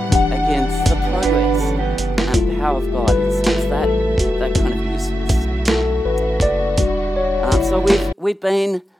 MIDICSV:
0, 0, Header, 1, 6, 480
1, 0, Start_track
1, 0, Tempo, 740741
1, 76, Time_signature, 6, 3, 24, 8
1, 5268, End_track
2, 0, Start_track
2, 0, Title_t, "Tine electric piano"
2, 0, Program_c, 0, 4
2, 0, Control_c, 0, 64, 127
2, 62, Note_on_c, 0, 52, 77
2, 73, Note_on_c, 0, 62, 73
2, 84, Control_c, 0, 64, 0
2, 85, Note_on_c, 0, 67, 68
2, 99, Note_on_c, 0, 78, 80
2, 191, Control_c, 0, 64, 127
2, 1483, Note_off_c, 0, 52, 0
2, 1488, Note_off_c, 0, 62, 0
2, 1494, Note_off_c, 0, 67, 0
2, 1501, Note_off_c, 0, 78, 0
2, 1511, Note_on_c, 0, 55, 54
2, 1517, Note_on_c, 0, 57, 47
2, 1517, Note_on_c, 0, 65, 80
2, 1522, Note_on_c, 0, 64, 54
2, 1524, Control_c, 0, 64, 0
2, 1638, Control_c, 0, 64, 127
2, 1755, Note_on_c, 0, 67, 81
2, 1763, Note_off_c, 0, 65, 0
2, 1997, Note_on_c, 0, 71, 93
2, 2003, Note_off_c, 0, 67, 0
2, 2474, Note_on_c, 0, 69, 90
2, 2491, Note_off_c, 0, 71, 0
2, 2722, Note_off_c, 0, 69, 0
2, 2723, Note_on_c, 0, 66, 74
2, 2927, Note_off_c, 0, 55, 0
2, 2930, Note_off_c, 0, 57, 0
2, 2933, Note_off_c, 0, 64, 0
2, 2951, Note_on_c, 0, 57, 55
2, 2955, Note_on_c, 0, 61, 46
2, 2962, Note_on_c, 0, 64, 58
2, 2963, Control_c, 0, 64, 0
2, 3094, Control_c, 0, 64, 127
2, 3173, Note_off_c, 0, 66, 0
2, 3648, Note_off_c, 0, 57, 0
2, 3650, Note_off_c, 0, 61, 0
2, 3653, Note_off_c, 0, 64, 0
2, 3681, Note_on_c, 0, 69, 97
2, 3924, Note_on_c, 0, 71, 86
2, 3925, Note_off_c, 0, 69, 0
2, 4163, Note_on_c, 0, 74, 99
2, 4167, Note_off_c, 0, 71, 0
2, 4397, Note_on_c, 0, 55, 56
2, 4400, Note_on_c, 0, 62, 48
2, 4403, Control_c, 0, 64, 0
2, 4403, Note_on_c, 0, 66, 61
2, 4520, Control_c, 0, 64, 127
2, 4642, Note_on_c, 0, 73, 91
2, 4654, Note_off_c, 0, 74, 0
2, 4882, Note_on_c, 0, 64, 78
2, 4886, Note_off_c, 0, 73, 0
2, 5268, Note_off_c, 0, 55, 0
2, 5268, Note_off_c, 0, 62, 0
2, 5268, Note_off_c, 0, 64, 0
2, 5268, Note_off_c, 0, 66, 0
2, 5268, End_track
3, 0, Start_track
3, 0, Title_t, "Clean electric guitar"
3, 0, Program_c, 1, 27
3, 677, Note_on_c, 1, 67, 69
3, 680, Note_on_c, 1, 59, 61
3, 790, Note_off_c, 1, 67, 0
3, 792, Note_off_c, 1, 59, 0
3, 798, Note_on_c, 1, 62, 67
3, 799, Note_on_c, 1, 71, 81
3, 1025, Note_off_c, 1, 62, 0
3, 1025, Note_off_c, 1, 71, 0
3, 1040, Note_on_c, 1, 69, 80
3, 1046, Note_on_c, 1, 61, 69
3, 1152, Note_off_c, 1, 69, 0
3, 1155, Note_off_c, 1, 61, 0
3, 1159, Note_on_c, 1, 67, 80
3, 1166, Note_on_c, 1, 59, 70
3, 1499, Note_off_c, 1, 67, 0
3, 1503, Note_off_c, 1, 59, 0
3, 5268, End_track
4, 0, Start_track
4, 0, Title_t, "String section"
4, 0, Program_c, 2, 48
4, 0, Note_on_c, 2, 55, 73
4, 0, Note_on_c, 2, 59, 79
4, 0, Note_on_c, 2, 78, 89
4, 66, Note_off_c, 2, 59, 0
4, 83, Note_on_c, 2, 52, 80
4, 83, Note_on_c, 2, 62, 76
4, 1492, Note_off_c, 2, 78, 0
4, 1495, Note_off_c, 2, 55, 0
4, 1505, Note_off_c, 2, 52, 0
4, 1505, Note_off_c, 2, 62, 0
4, 1515, Note_on_c, 2, 69, 73
4, 1517, Note_on_c, 2, 57, 64
4, 1518, Note_on_c, 2, 76, 65
4, 1519, Note_on_c, 2, 55, 75
4, 2941, Note_off_c, 2, 69, 0
4, 2943, Note_off_c, 2, 55, 0
4, 2956, Note_on_c, 2, 66, 80
4, 2960, Note_on_c, 2, 49, 69
4, 4370, Note_off_c, 2, 57, 0
4, 4371, Note_off_c, 2, 76, 0
4, 4383, Note_off_c, 2, 49, 0
4, 4399, Note_on_c, 2, 55, 70
4, 4400, Note_on_c, 2, 64, 68
4, 4403, Note_on_c, 2, 50, 74
4, 5268, Note_off_c, 2, 50, 0
4, 5268, Note_off_c, 2, 55, 0
4, 5268, Note_off_c, 2, 64, 0
4, 5268, Note_off_c, 2, 66, 0
4, 5268, End_track
5, 0, Start_track
5, 0, Title_t, "Analog synth bass"
5, 0, Program_c, 3, 38
5, 83, Note_on_c, 3, 28, 92
5, 534, Note_off_c, 3, 28, 0
5, 563, Note_on_c, 3, 30, 102
5, 776, Note_off_c, 3, 30, 0
5, 809, Note_on_c, 3, 31, 100
5, 1256, Note_off_c, 3, 31, 0
5, 1287, Note_on_c, 3, 30, 91
5, 1498, Note_off_c, 3, 30, 0
5, 1522, Note_on_c, 3, 29, 89
5, 1973, Note_off_c, 3, 29, 0
5, 1999, Note_on_c, 3, 31, 86
5, 2451, Note_off_c, 3, 31, 0
5, 2482, Note_on_c, 3, 33, 84
5, 2695, Note_off_c, 3, 33, 0
5, 2713, Note_on_c, 3, 28, 91
5, 2958, Note_on_c, 3, 30, 107
5, 2968, Note_off_c, 3, 28, 0
5, 3437, Note_on_c, 3, 35, 90
5, 3447, Note_off_c, 3, 30, 0
5, 3891, Note_off_c, 3, 35, 0
5, 3921, Note_on_c, 3, 33, 85
5, 4135, Note_off_c, 3, 33, 0
5, 4153, Note_on_c, 3, 30, 83
5, 4398, Note_on_c, 3, 28, 92
5, 4407, Note_off_c, 3, 30, 0
5, 4851, Note_off_c, 3, 28, 0
5, 4877, Note_on_c, 3, 30, 85
5, 5268, Note_off_c, 3, 30, 0
5, 5268, End_track
6, 0, Start_track
6, 0, Title_t, "Drums"
6, 79, Note_on_c, 9, 36, 106
6, 79, Note_on_c, 9, 42, 80
6, 144, Note_off_c, 9, 36, 0
6, 144, Note_off_c, 9, 42, 0
6, 556, Note_on_c, 9, 42, 75
6, 558, Note_on_c, 9, 36, 100
6, 621, Note_off_c, 9, 42, 0
6, 623, Note_off_c, 9, 36, 0
6, 795, Note_on_c, 9, 42, 65
6, 860, Note_off_c, 9, 42, 0
6, 1285, Note_on_c, 9, 42, 60
6, 1350, Note_off_c, 9, 42, 0
6, 1413, Note_on_c, 9, 38, 92
6, 1478, Note_off_c, 9, 38, 0
6, 1516, Note_on_c, 9, 36, 91
6, 1516, Note_on_c, 9, 42, 71
6, 1581, Note_off_c, 9, 36, 0
6, 1581, Note_off_c, 9, 42, 0
6, 1994, Note_on_c, 9, 42, 64
6, 1995, Note_on_c, 9, 36, 86
6, 2059, Note_off_c, 9, 36, 0
6, 2059, Note_off_c, 9, 42, 0
6, 2229, Note_on_c, 9, 42, 60
6, 2245, Note_on_c, 9, 38, 106
6, 2293, Note_off_c, 9, 42, 0
6, 2310, Note_off_c, 9, 38, 0
6, 2708, Note_on_c, 9, 36, 76
6, 2718, Note_on_c, 9, 42, 60
6, 2772, Note_off_c, 9, 36, 0
6, 2782, Note_off_c, 9, 42, 0
6, 2948, Note_on_c, 9, 42, 73
6, 2952, Note_on_c, 9, 36, 89
6, 3013, Note_off_c, 9, 42, 0
6, 3017, Note_off_c, 9, 36, 0
6, 3430, Note_on_c, 9, 42, 69
6, 3432, Note_on_c, 9, 36, 89
6, 3494, Note_off_c, 9, 42, 0
6, 3497, Note_off_c, 9, 36, 0
6, 3664, Note_on_c, 9, 42, 60
6, 3680, Note_on_c, 9, 38, 108
6, 3728, Note_off_c, 9, 42, 0
6, 3745, Note_off_c, 9, 38, 0
6, 4147, Note_on_c, 9, 36, 78
6, 4154, Note_on_c, 9, 42, 58
6, 4212, Note_off_c, 9, 36, 0
6, 4219, Note_off_c, 9, 42, 0
6, 4390, Note_on_c, 9, 42, 69
6, 4393, Note_on_c, 9, 36, 91
6, 4455, Note_off_c, 9, 42, 0
6, 4458, Note_off_c, 9, 36, 0
6, 4872, Note_on_c, 9, 42, 68
6, 4874, Note_on_c, 9, 36, 90
6, 4936, Note_off_c, 9, 42, 0
6, 4939, Note_off_c, 9, 36, 0
6, 5103, Note_on_c, 9, 42, 60
6, 5119, Note_on_c, 9, 38, 101
6, 5167, Note_off_c, 9, 42, 0
6, 5184, Note_off_c, 9, 38, 0
6, 5268, End_track
0, 0, End_of_file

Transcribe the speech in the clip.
against the progress and power of God. It's, it's that, that kind of useless. Uh, so we've, we've been